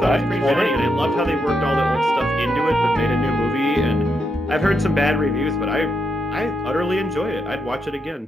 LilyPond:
<<
  \new Staff \with { instrumentName = "Trumpet" } { \time 6/8 \key gis \minor \tempo 4. = 72 gis'4 bis'8 ais'8.~ ais'32 ais'32 gis'8 | g'4 ais'8 cis''8 b'8 ais'8 | gis'2~ gis'8 r8 | gis'2.~ |
gis'2. | }
  \new Staff \with { instrumentName = "Nylon-string guitar" } { \time 6/8 \key gis \minor <ais, eis gis d' gis'>8 <eis gis d' gis'>16 <gis d' gis'>8 <gis d' gis'>16 <ais, eis gis d' gis'>8 <eis gis d' gis'>16 <gis d' gis'>8 <gis d' gis'>16 | <dis ais cis' g'>8 <dis ais cis' g'>16 <ais cis' g'>8 <ais cis' g'>16 <dis ais cis' g'>8 <dis ais cis' g'>16 <ais cis' g'>8 <ais cis' g'>16 | <gis, dis gis b dis' gis'>8 <gis b dis' gis'>16 <gis b dis' gis'>8 <gis b dis' gis'>16 <gis, dis gis b dis' gis'>8 <gis b dis' gis'>16 <gis b dis' gis'>8 <gis b dis' gis'>16 | <gis, dis gis b dis' gis'>2.~ |
<gis, dis gis b dis' gis'>2. | }
  \new Staff \with { instrumentName = "Upright bass" } { \clef bass \time 6/8 \key gis \minor ais,,4. eis,4 eis,8 | dis,4. ais,,4 ais,,8 | gis,,4. dis,4 dis,8 | gis,,2.~ |
gis,,2. | }
>>